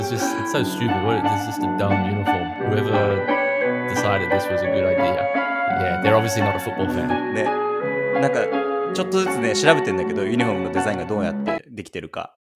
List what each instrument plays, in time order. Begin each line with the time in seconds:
Already playing: clarinet G4
0.20 viola section C#4, clarinet E4, violin section G5
0.54 double bass section F#1, cello section F#2, clarinet D4
0.89 viola section D4, violin section F#5 A5
1.05 clarinet C#4
1.23 clarinet D4, viola section D4, violin section F#5 A5
1.57 double bass section F#1, cello section F#2, clarinet D4
1.91 viola section D4, violin section F#5 A5
2.26 viola section D4, violin section F#5 A5
2.59 double bass section B1, cello section B2, clarinet G4
2.93 viola section D4, violin section G5 B5
3.11 clarinet B4
3.28 viola section D4, clarinet C#5, violin section G5 B5
3.62 double bass section B1, cello section B2, clarinet B4
3.96 viola section D4, violin section G5 B5
4.31 viola section D4, clarinet D5, violin section G5 B5
4.64 double bass section C#2, cello section C#3, clarinet C#5
4.98 viola section C#4, clarinet C#5, violin section F5 B5
5.35 viola section C#4, clarinet F5, violin section F5 B5
5.69 double bass section F#1, cello section F#2, clarinet F#5
6.04 viola section C#4, clarinet C#5, violin section F#5 A5
6.41 viola section C#4, violin section F#5 A5
6.75 double bass section B1, cello section B2, clarinet D4
7.09 viola section D4, clarinet F#4, violin section G#5
7.46 viola section D4, clarinet G#4, violin section G#5
7.80 double bass section C#2, cello section C#3, clarinet B4
8.14 viola section C#4, violin section F5 G#5
8.34 clarinet A4
8.52 viola section C#4, clarinet G#4, violin section F5 G#5
8.88 double bass section F#1, cello section F#2, clarinet F#4
9.26 cello section C#2, viola section C#4, violin section F#5 A5
9.65 cello section F#2, viola section C#4, violin section F#5 A5
10.01 double bass section F#1, cello section A2
10.38 cello section C#3, viola section C#4, violin section F#5 A5
10.75 cello section B2, viola section C#4, violin section F#5 A5
11.11 double bass section C#2, cello section C#2
11.46 viola section E4, violin section E5 G#5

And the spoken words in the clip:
It's just it's so stupid. What it's just a dumb uniform. Whoever decided this was a good idea. Yeah, they're obviously not a football fan. ね。なんか、ちょっとずつね、調べてんだけど、ユニフォームのデザインがどうやってできてるか。